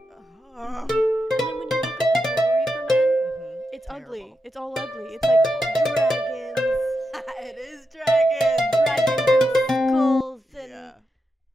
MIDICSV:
0, 0, Header, 1, 2, 480
1, 0, Start_track
1, 0, Tempo, 500000
1, 9798, End_track
2, 0, Start_track
2, 0, Title_t, "Oud"
2, 0, Program_c, 0, 24
2, 857, Note_on_c, 0, 69, 74
2, 1254, Note_on_c, 0, 72, 49
2, 1284, Note_off_c, 0, 69, 0
2, 1326, Note_off_c, 0, 72, 0
2, 1335, Note_on_c, 0, 71, 71
2, 1636, Note_off_c, 0, 71, 0
2, 1640, Note_on_c, 0, 72, 73
2, 1755, Note_off_c, 0, 72, 0
2, 1759, Note_on_c, 0, 74, 74
2, 1920, Note_off_c, 0, 74, 0
2, 1923, Note_on_c, 0, 76, 76
2, 2050, Note_off_c, 0, 76, 0
2, 2063, Note_on_c, 0, 77, 78
2, 2150, Note_off_c, 0, 77, 0
2, 2154, Note_on_c, 0, 74, 82
2, 2273, Note_off_c, 0, 74, 0
2, 2277, Note_on_c, 0, 76, 73
2, 2549, Note_off_c, 0, 76, 0
2, 2563, Note_on_c, 0, 74, 68
2, 2775, Note_off_c, 0, 74, 0
2, 2781, Note_on_c, 0, 72, 68
2, 3836, Note_off_c, 0, 72, 0
2, 4571, Note_on_c, 0, 74, 71
2, 5014, Note_off_c, 0, 74, 0
2, 5021, Note_on_c, 0, 76, 78
2, 5224, Note_off_c, 0, 76, 0
2, 5228, Note_on_c, 0, 74, 72
2, 5388, Note_off_c, 0, 74, 0
2, 5393, Note_on_c, 0, 77, 81
2, 5518, Note_off_c, 0, 77, 0
2, 5522, Note_on_c, 0, 76, 73
2, 5616, Note_off_c, 0, 76, 0
2, 5619, Note_on_c, 0, 74, 78
2, 5723, Note_off_c, 0, 74, 0
2, 5726, Note_on_c, 0, 76, 75
2, 5855, Note_off_c, 0, 76, 0
2, 5859, Note_on_c, 0, 74, 82
2, 6306, Note_on_c, 0, 72, 66
2, 6318, Note_off_c, 0, 74, 0
2, 7260, Note_off_c, 0, 72, 0
2, 7749, Note_on_c, 0, 76, 78
2, 8059, Note_off_c, 0, 76, 0
2, 8070, Note_on_c, 0, 76, 88
2, 8228, Note_off_c, 0, 76, 0
2, 8238, Note_on_c, 0, 77, 86
2, 8373, Note_off_c, 0, 77, 0
2, 8377, Note_on_c, 0, 76, 83
2, 8496, Note_off_c, 0, 76, 0
2, 8509, Note_on_c, 0, 77, 83
2, 8611, Note_off_c, 0, 77, 0
2, 8615, Note_on_c, 0, 76, 78
2, 8703, Note_off_c, 0, 76, 0
2, 8707, Note_on_c, 0, 72, 80
2, 8803, Note_off_c, 0, 72, 0
2, 8813, Note_on_c, 0, 74, 76
2, 8898, Note_off_c, 0, 74, 0
2, 8902, Note_on_c, 0, 72, 76
2, 9032, Note_on_c, 0, 71, 81
2, 9038, Note_off_c, 0, 72, 0
2, 9166, Note_on_c, 0, 72, 79
2, 9181, Note_off_c, 0, 71, 0
2, 9298, Note_off_c, 0, 72, 0
2, 9302, Note_on_c, 0, 60, 63
2, 9798, Note_off_c, 0, 60, 0
2, 9798, End_track
0, 0, End_of_file